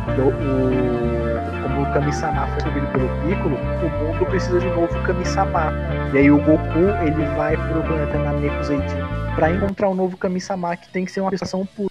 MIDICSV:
0, 0, Header, 1, 4, 480
1, 0, Start_track
1, 0, Key_signature, -1, "minor"
1, 0, Tempo, 645231
1, 54, Time_signature, 4, 2, 24, 8
1, 7209, End_track
2, 0, Start_track
2, 0, Title_t, "Soft synth lead"
2, 0, Program_c, 0, 80
2, 55, Note_on_c, 0, 74, 108
2, 505, Note_off_c, 0, 74, 0
2, 529, Note_on_c, 0, 74, 111
2, 1016, Note_on_c, 0, 77, 127
2, 1027, Note_off_c, 0, 74, 0
2, 1252, Note_off_c, 0, 77, 0
2, 1257, Note_on_c, 0, 77, 115
2, 1479, Note_off_c, 0, 77, 0
2, 1502, Note_on_c, 0, 79, 121
2, 1984, Note_on_c, 0, 74, 109
2, 1995, Note_off_c, 0, 79, 0
2, 2219, Note_on_c, 0, 72, 95
2, 2230, Note_off_c, 0, 74, 0
2, 2462, Note_on_c, 0, 74, 110
2, 2473, Note_off_c, 0, 72, 0
2, 3180, Note_on_c, 0, 72, 103
2, 3191, Note_off_c, 0, 74, 0
2, 3897, Note_off_c, 0, 72, 0
2, 3910, Note_on_c, 0, 74, 109
2, 4305, Note_off_c, 0, 74, 0
2, 4351, Note_on_c, 0, 76, 75
2, 4396, Note_on_c, 0, 74, 101
2, 4407, Note_off_c, 0, 76, 0
2, 4874, Note_on_c, 0, 77, 122
2, 4885, Note_off_c, 0, 74, 0
2, 5104, Note_off_c, 0, 77, 0
2, 5111, Note_on_c, 0, 77, 103
2, 5353, Note_on_c, 0, 76, 111
2, 5364, Note_off_c, 0, 77, 0
2, 5832, Note_on_c, 0, 74, 107
2, 5843, Note_off_c, 0, 76, 0
2, 7209, Note_off_c, 0, 74, 0
2, 7209, End_track
3, 0, Start_track
3, 0, Title_t, "Clean electric guitar"
3, 0, Program_c, 1, 27
3, 48, Note_on_c, 1, 46, 76
3, 53, Note_on_c, 1, 50, 81
3, 54, Note_on_c, 1, 53, 74
3, 60, Note_on_c, 1, 58, 85
3, 63, Note_on_c, 1, 62, 86
3, 64, Note_on_c, 1, 69, 90
3, 268, Note_off_c, 1, 53, 0
3, 277, Note_on_c, 1, 53, 55
3, 279, Note_off_c, 1, 58, 0
3, 288, Note_on_c, 1, 58, 63
3, 291, Note_off_c, 1, 46, 0
3, 292, Note_off_c, 1, 62, 0
3, 294, Note_off_c, 1, 50, 0
3, 299, Note_off_c, 1, 69, 0
3, 301, Note_on_c, 1, 62, 68
3, 307, Note_on_c, 1, 69, 66
3, 517, Note_off_c, 1, 53, 0
3, 522, Note_on_c, 1, 46, 76
3, 525, Note_on_c, 1, 50, 83
3, 526, Note_off_c, 1, 58, 0
3, 526, Note_off_c, 1, 62, 0
3, 526, Note_on_c, 1, 53, 77
3, 530, Note_off_c, 1, 69, 0
3, 535, Note_on_c, 1, 58, 92
3, 535, Note_on_c, 1, 62, 82
3, 539, Note_on_c, 1, 69, 93
3, 752, Note_off_c, 1, 53, 0
3, 761, Note_on_c, 1, 53, 60
3, 766, Note_off_c, 1, 58, 0
3, 768, Note_off_c, 1, 46, 0
3, 769, Note_off_c, 1, 50, 0
3, 773, Note_off_c, 1, 62, 0
3, 775, Note_on_c, 1, 58, 56
3, 777, Note_off_c, 1, 69, 0
3, 782, Note_on_c, 1, 62, 57
3, 789, Note_on_c, 1, 69, 61
3, 889, Note_off_c, 1, 69, 0
3, 898, Note_on_c, 1, 69, 59
3, 899, Note_off_c, 1, 62, 0
3, 900, Note_off_c, 1, 53, 0
3, 907, Note_off_c, 1, 58, 0
3, 908, Note_on_c, 1, 62, 56
3, 918, Note_on_c, 1, 58, 48
3, 928, Note_on_c, 1, 53, 42
3, 1128, Note_off_c, 1, 69, 0
3, 1137, Note_on_c, 1, 69, 60
3, 1138, Note_off_c, 1, 62, 0
3, 1147, Note_off_c, 1, 58, 0
3, 1147, Note_on_c, 1, 62, 50
3, 1156, Note_on_c, 1, 58, 51
3, 1157, Note_off_c, 1, 53, 0
3, 1168, Note_on_c, 1, 53, 45
3, 1237, Note_off_c, 1, 53, 0
3, 1245, Note_on_c, 1, 53, 60
3, 1247, Note_off_c, 1, 58, 0
3, 1250, Note_off_c, 1, 69, 0
3, 1255, Note_off_c, 1, 62, 0
3, 1256, Note_on_c, 1, 58, 66
3, 1264, Note_on_c, 1, 62, 69
3, 1270, Note_on_c, 1, 69, 70
3, 1483, Note_off_c, 1, 53, 0
3, 1486, Note_on_c, 1, 46, 91
3, 1488, Note_off_c, 1, 58, 0
3, 1491, Note_off_c, 1, 62, 0
3, 1492, Note_on_c, 1, 50, 92
3, 1492, Note_on_c, 1, 53, 99
3, 1496, Note_off_c, 1, 69, 0
3, 1497, Note_on_c, 1, 58, 95
3, 1500, Note_on_c, 1, 62, 97
3, 1505, Note_on_c, 1, 69, 108
3, 1607, Note_off_c, 1, 69, 0
3, 1616, Note_on_c, 1, 69, 56
3, 1620, Note_off_c, 1, 62, 0
3, 1622, Note_off_c, 1, 46, 0
3, 1625, Note_off_c, 1, 50, 0
3, 1625, Note_off_c, 1, 53, 0
3, 1628, Note_off_c, 1, 58, 0
3, 1629, Note_on_c, 1, 62, 55
3, 1637, Note_on_c, 1, 58, 49
3, 1644, Note_on_c, 1, 53, 46
3, 1716, Note_off_c, 1, 53, 0
3, 1719, Note_on_c, 1, 55, 64
3, 1723, Note_off_c, 1, 58, 0
3, 1729, Note_off_c, 1, 69, 0
3, 1732, Note_on_c, 1, 58, 68
3, 1735, Note_off_c, 1, 62, 0
3, 1739, Note_on_c, 1, 64, 65
3, 1747, Note_on_c, 1, 69, 80
3, 1960, Note_off_c, 1, 55, 0
3, 1962, Note_on_c, 1, 48, 76
3, 1963, Note_off_c, 1, 58, 0
3, 1966, Note_off_c, 1, 64, 0
3, 1969, Note_on_c, 1, 55, 92
3, 1971, Note_off_c, 1, 69, 0
3, 1972, Note_on_c, 1, 58, 79
3, 1975, Note_on_c, 1, 64, 81
3, 1979, Note_on_c, 1, 69, 93
3, 2196, Note_off_c, 1, 55, 0
3, 2205, Note_on_c, 1, 55, 64
3, 2207, Note_off_c, 1, 58, 0
3, 2208, Note_off_c, 1, 48, 0
3, 2215, Note_off_c, 1, 64, 0
3, 2216, Note_on_c, 1, 58, 59
3, 2217, Note_off_c, 1, 69, 0
3, 2226, Note_on_c, 1, 64, 67
3, 2232, Note_on_c, 1, 69, 63
3, 2448, Note_off_c, 1, 55, 0
3, 2448, Note_on_c, 1, 48, 83
3, 2452, Note_off_c, 1, 58, 0
3, 2456, Note_off_c, 1, 64, 0
3, 2457, Note_on_c, 1, 55, 92
3, 2461, Note_off_c, 1, 69, 0
3, 2461, Note_on_c, 1, 58, 96
3, 2464, Note_on_c, 1, 64, 87
3, 2470, Note_on_c, 1, 69, 92
3, 2680, Note_off_c, 1, 55, 0
3, 2689, Note_on_c, 1, 55, 55
3, 2690, Note_off_c, 1, 58, 0
3, 2691, Note_off_c, 1, 48, 0
3, 2699, Note_off_c, 1, 64, 0
3, 2699, Note_on_c, 1, 58, 62
3, 2702, Note_off_c, 1, 69, 0
3, 2707, Note_on_c, 1, 64, 65
3, 2715, Note_on_c, 1, 69, 57
3, 2815, Note_off_c, 1, 69, 0
3, 2823, Note_off_c, 1, 55, 0
3, 2824, Note_on_c, 1, 69, 56
3, 2828, Note_off_c, 1, 58, 0
3, 2831, Note_off_c, 1, 64, 0
3, 2840, Note_on_c, 1, 64, 55
3, 2852, Note_on_c, 1, 58, 46
3, 3062, Note_off_c, 1, 69, 0
3, 3070, Note_on_c, 1, 69, 58
3, 3073, Note_off_c, 1, 64, 0
3, 3079, Note_off_c, 1, 58, 0
3, 3085, Note_on_c, 1, 64, 54
3, 3099, Note_on_c, 1, 58, 47
3, 3175, Note_on_c, 1, 55, 59
3, 3176, Note_off_c, 1, 69, 0
3, 3180, Note_off_c, 1, 58, 0
3, 3184, Note_off_c, 1, 64, 0
3, 3189, Note_on_c, 1, 58, 66
3, 3197, Note_on_c, 1, 64, 63
3, 3203, Note_on_c, 1, 69, 66
3, 3410, Note_off_c, 1, 55, 0
3, 3414, Note_on_c, 1, 48, 103
3, 3416, Note_off_c, 1, 58, 0
3, 3419, Note_on_c, 1, 55, 88
3, 3420, Note_off_c, 1, 64, 0
3, 3425, Note_on_c, 1, 58, 97
3, 3426, Note_off_c, 1, 69, 0
3, 3429, Note_on_c, 1, 64, 109
3, 3435, Note_on_c, 1, 69, 100
3, 3542, Note_off_c, 1, 69, 0
3, 3546, Note_off_c, 1, 48, 0
3, 3549, Note_off_c, 1, 55, 0
3, 3551, Note_on_c, 1, 69, 60
3, 3552, Note_off_c, 1, 58, 0
3, 3554, Note_off_c, 1, 64, 0
3, 3567, Note_on_c, 1, 64, 55
3, 3575, Note_on_c, 1, 58, 50
3, 3655, Note_on_c, 1, 55, 69
3, 3656, Note_off_c, 1, 69, 0
3, 3657, Note_off_c, 1, 58, 0
3, 3665, Note_off_c, 1, 64, 0
3, 3666, Note_on_c, 1, 58, 66
3, 3674, Note_on_c, 1, 64, 72
3, 3682, Note_on_c, 1, 69, 70
3, 3893, Note_on_c, 1, 50, 77
3, 3895, Note_off_c, 1, 55, 0
3, 3898, Note_on_c, 1, 53, 91
3, 3899, Note_off_c, 1, 58, 0
3, 3902, Note_on_c, 1, 60, 83
3, 3903, Note_off_c, 1, 69, 0
3, 3904, Note_off_c, 1, 64, 0
3, 3909, Note_on_c, 1, 62, 80
3, 3912, Note_on_c, 1, 69, 93
3, 4126, Note_off_c, 1, 53, 0
3, 4134, Note_off_c, 1, 50, 0
3, 4134, Note_off_c, 1, 60, 0
3, 4135, Note_on_c, 1, 53, 58
3, 4141, Note_off_c, 1, 62, 0
3, 4143, Note_off_c, 1, 69, 0
3, 4143, Note_on_c, 1, 60, 63
3, 4150, Note_on_c, 1, 62, 58
3, 4162, Note_on_c, 1, 69, 69
3, 4374, Note_off_c, 1, 53, 0
3, 4376, Note_off_c, 1, 60, 0
3, 4379, Note_on_c, 1, 50, 80
3, 4382, Note_off_c, 1, 62, 0
3, 4385, Note_on_c, 1, 53, 87
3, 4385, Note_on_c, 1, 60, 88
3, 4388, Note_off_c, 1, 69, 0
3, 4390, Note_on_c, 1, 62, 90
3, 4399, Note_on_c, 1, 69, 98
3, 4608, Note_off_c, 1, 53, 0
3, 4616, Note_off_c, 1, 50, 0
3, 4617, Note_off_c, 1, 60, 0
3, 4617, Note_on_c, 1, 53, 52
3, 4622, Note_off_c, 1, 62, 0
3, 4626, Note_off_c, 1, 69, 0
3, 4626, Note_on_c, 1, 60, 59
3, 4632, Note_on_c, 1, 62, 59
3, 4644, Note_on_c, 1, 69, 69
3, 4742, Note_off_c, 1, 69, 0
3, 4747, Note_off_c, 1, 53, 0
3, 4751, Note_on_c, 1, 69, 60
3, 4752, Note_off_c, 1, 60, 0
3, 4755, Note_off_c, 1, 62, 0
3, 4770, Note_on_c, 1, 62, 51
3, 4780, Note_on_c, 1, 60, 45
3, 4979, Note_off_c, 1, 69, 0
3, 4988, Note_on_c, 1, 69, 63
3, 4998, Note_off_c, 1, 62, 0
3, 5003, Note_off_c, 1, 60, 0
3, 5006, Note_on_c, 1, 62, 53
3, 5014, Note_on_c, 1, 60, 49
3, 5095, Note_off_c, 1, 69, 0
3, 5098, Note_on_c, 1, 53, 62
3, 5099, Note_off_c, 1, 60, 0
3, 5104, Note_off_c, 1, 62, 0
3, 5108, Note_on_c, 1, 60, 64
3, 5117, Note_on_c, 1, 62, 76
3, 5122, Note_on_c, 1, 69, 68
3, 5336, Note_off_c, 1, 53, 0
3, 5341, Note_off_c, 1, 60, 0
3, 5343, Note_on_c, 1, 50, 85
3, 5346, Note_off_c, 1, 62, 0
3, 5348, Note_off_c, 1, 69, 0
3, 5351, Note_on_c, 1, 53, 94
3, 5357, Note_on_c, 1, 60, 100
3, 5361, Note_on_c, 1, 62, 102
3, 5367, Note_on_c, 1, 69, 103
3, 5464, Note_off_c, 1, 69, 0
3, 5470, Note_off_c, 1, 50, 0
3, 5473, Note_on_c, 1, 69, 62
3, 5474, Note_off_c, 1, 53, 0
3, 5477, Note_off_c, 1, 60, 0
3, 5479, Note_off_c, 1, 62, 0
3, 5490, Note_on_c, 1, 62, 56
3, 5498, Note_on_c, 1, 60, 52
3, 5577, Note_off_c, 1, 69, 0
3, 5579, Note_off_c, 1, 60, 0
3, 5579, Note_on_c, 1, 53, 64
3, 5586, Note_off_c, 1, 62, 0
3, 5587, Note_on_c, 1, 60, 69
3, 5599, Note_on_c, 1, 62, 70
3, 5610, Note_on_c, 1, 69, 70
3, 5816, Note_off_c, 1, 53, 0
3, 5820, Note_off_c, 1, 60, 0
3, 5821, Note_on_c, 1, 50, 77
3, 5826, Note_off_c, 1, 62, 0
3, 5829, Note_on_c, 1, 53, 78
3, 5832, Note_off_c, 1, 69, 0
3, 5833, Note_on_c, 1, 60, 79
3, 5839, Note_on_c, 1, 62, 90
3, 5843, Note_on_c, 1, 69, 93
3, 6047, Note_off_c, 1, 53, 0
3, 6056, Note_off_c, 1, 60, 0
3, 6056, Note_on_c, 1, 53, 54
3, 6057, Note_off_c, 1, 50, 0
3, 6064, Note_off_c, 1, 62, 0
3, 6065, Note_on_c, 1, 60, 60
3, 6068, Note_off_c, 1, 69, 0
3, 6073, Note_on_c, 1, 62, 69
3, 6083, Note_on_c, 1, 69, 66
3, 6293, Note_on_c, 1, 50, 87
3, 6295, Note_off_c, 1, 53, 0
3, 6296, Note_off_c, 1, 60, 0
3, 6301, Note_off_c, 1, 62, 0
3, 6303, Note_on_c, 1, 53, 86
3, 6305, Note_on_c, 1, 60, 86
3, 6308, Note_off_c, 1, 69, 0
3, 6310, Note_on_c, 1, 62, 89
3, 6318, Note_on_c, 1, 69, 88
3, 6522, Note_off_c, 1, 53, 0
3, 6531, Note_on_c, 1, 53, 55
3, 6533, Note_off_c, 1, 50, 0
3, 6533, Note_off_c, 1, 60, 0
3, 6540, Note_off_c, 1, 62, 0
3, 6542, Note_on_c, 1, 60, 58
3, 6545, Note_off_c, 1, 69, 0
3, 6549, Note_on_c, 1, 62, 66
3, 6559, Note_on_c, 1, 69, 65
3, 6658, Note_off_c, 1, 69, 0
3, 6664, Note_off_c, 1, 53, 0
3, 6667, Note_on_c, 1, 69, 60
3, 6670, Note_off_c, 1, 60, 0
3, 6673, Note_off_c, 1, 62, 0
3, 6682, Note_on_c, 1, 62, 59
3, 6696, Note_on_c, 1, 60, 50
3, 6896, Note_off_c, 1, 69, 0
3, 6905, Note_on_c, 1, 69, 64
3, 6912, Note_off_c, 1, 62, 0
3, 6921, Note_off_c, 1, 60, 0
3, 6921, Note_on_c, 1, 62, 53
3, 6932, Note_on_c, 1, 60, 49
3, 7006, Note_on_c, 1, 53, 68
3, 7008, Note_off_c, 1, 60, 0
3, 7013, Note_off_c, 1, 69, 0
3, 7017, Note_off_c, 1, 62, 0
3, 7017, Note_on_c, 1, 60, 73
3, 7026, Note_on_c, 1, 62, 70
3, 7034, Note_on_c, 1, 69, 75
3, 7209, Note_off_c, 1, 53, 0
3, 7209, Note_off_c, 1, 60, 0
3, 7209, Note_off_c, 1, 62, 0
3, 7209, Note_off_c, 1, 69, 0
3, 7209, End_track
4, 0, Start_track
4, 0, Title_t, "Fingered electric bass"
4, 0, Program_c, 2, 33
4, 53, Note_on_c, 2, 34, 97
4, 246, Note_off_c, 2, 34, 0
4, 292, Note_on_c, 2, 34, 97
4, 677, Note_off_c, 2, 34, 0
4, 769, Note_on_c, 2, 38, 88
4, 1009, Note_off_c, 2, 38, 0
4, 1009, Note_on_c, 2, 41, 103
4, 1203, Note_off_c, 2, 41, 0
4, 1251, Note_on_c, 2, 38, 89
4, 1636, Note_off_c, 2, 38, 0
4, 1731, Note_on_c, 2, 36, 98
4, 2116, Note_off_c, 2, 36, 0
4, 2214, Note_on_c, 2, 36, 93
4, 2598, Note_off_c, 2, 36, 0
4, 2698, Note_on_c, 2, 36, 77
4, 2889, Note_off_c, 2, 36, 0
4, 2937, Note_on_c, 2, 31, 98
4, 3128, Note_off_c, 2, 31, 0
4, 3178, Note_on_c, 2, 34, 93
4, 3560, Note_off_c, 2, 34, 0
4, 3652, Note_on_c, 2, 36, 88
4, 3845, Note_off_c, 2, 36, 0
4, 3894, Note_on_c, 2, 38, 107
4, 4086, Note_off_c, 2, 38, 0
4, 4139, Note_on_c, 2, 38, 102
4, 4521, Note_off_c, 2, 38, 0
4, 4621, Note_on_c, 2, 41, 92
4, 4852, Note_on_c, 2, 33, 100
4, 4864, Note_off_c, 2, 41, 0
4, 5045, Note_off_c, 2, 33, 0
4, 5096, Note_on_c, 2, 29, 93
4, 5479, Note_off_c, 2, 29, 0
4, 5575, Note_on_c, 2, 36, 92
4, 5766, Note_off_c, 2, 36, 0
4, 5819, Note_on_c, 2, 38, 87
4, 6009, Note_off_c, 2, 38, 0
4, 6051, Note_on_c, 2, 38, 98
4, 6436, Note_off_c, 2, 38, 0
4, 6534, Note_on_c, 2, 41, 95
4, 6726, Note_off_c, 2, 41, 0
4, 6773, Note_on_c, 2, 33, 108
4, 6965, Note_off_c, 2, 33, 0
4, 7017, Note_on_c, 2, 29, 96
4, 7209, Note_off_c, 2, 29, 0
4, 7209, End_track
0, 0, End_of_file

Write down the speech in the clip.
O, o- como o Kami-sama foi absorvido pelo Piccolo, o mundo precisa de um novo Kami-sama. E aí o Goku, ele vai pro planeta Namekuseidin pra encontrar um novo Kami-sama que tem que ser uma pessoa pura.